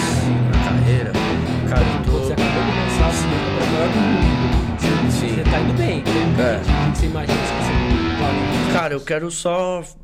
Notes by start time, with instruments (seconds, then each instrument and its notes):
0.07 picked electric bass E1, distorted electric guitar E2 B2
0.22 picked electric bass E1, distorted electric guitar E2 B2
0.53 picked electric bass E1, distorted electric guitar E2 B2, kick, tambourine, crash
0.68 picked electric bass E1, distorted electric guitar E2 B2
0.85 tambourine
0.98 muted distorted electric guitar stroke, muted picked electric bass stroke
1.14 picked electric bass A1, distorted electric guitar A2 E3, snare, tambourine, crash
1.30 picked electric bass E1, distorted electric guitar E2 B2
1.45 picked electric bass E1, distorted electric guitar E2 B2, tambourine
1.76 picked electric bass G1, distorted electric guitar G2 D3, kick, tambourine, crash
1.92 muted distorted electric guitar stroke, muted picked electric bass stroke
2.07 kick, tambourine
2.37 picked electric bass A#1, distorted electric guitar A#2 F3 A#3, snare, tambourine, crash
2.68 picked electric bass B1, distorted electric guitar B2 F#3 B3
2.98 picked electric bass E2, distorted electric guitar E3 B3 E4, kick, tambourine, crash
3.30 picked electric bass G1, distorted electric guitar G2 D3 G3, tambourine
3.60 picked electric bass E1, distorted electric guitar E2 B2 E3, snare, tambourine, crash
3.91 picked electric bass G1, distorted electric guitar G2 D3 G3, tambourine
4.21 picked electric bass E1, distorted electric guitar E2 B2 E3, kick, tambourine, crash
4.52 muted distorted electric guitar stroke, muted picked electric bass stroke, kick, tambourine
4.68 muted distorted electric guitar stroke, muted picked electric bass stroke
4.81 picked electric bass E2, distorted electric guitar E3 B3, snare, tambourine, crash
4.98 picked electric bass E1, distorted electric guitar E2 B2
5.15 picked electric bass E1, distorted electric guitar E2 B2
5.45 picked electric bass E1, distorted electric guitar E2 B2, kick, tambourine, crash
5.60 picked electric bass E1, distorted electric guitar E2 B2
5.76 tambourine
5.91 muted picked electric bass stroke, muted distorted electric guitar stroke
6.05 picked electric bass A1, distorted electric guitar A2 E3, snare, tambourine, crash
6.22 picked electric bass E1, distorted electric guitar E2 B2
6.36 picked electric bass E1, distorted electric guitar E2 B2, tambourine
6.67 picked electric bass G1, distorted electric guitar G2 D3, kick, tambourine, crash
6.83 muted distorted electric guitar stroke, muted picked electric bass stroke
6.98 kick, tambourine
7.28 picked electric bass A#1, distorted electric guitar A#2 F3 A#3, snare, tambourine, crash
7.60 picked electric bass B1, distorted electric guitar B2 F#3 B3
7.75 kick
7.91 picked electric bass E2, distorted electric guitar E3 B3 E4, kick, tambourine, crash
8.21 picked electric bass G1, distorted electric guitar G2 D3 G3, tambourine
8.52 picked electric bass E1, distorted electric guitar E2 B2 E3, snare, tambourine
8.68 snare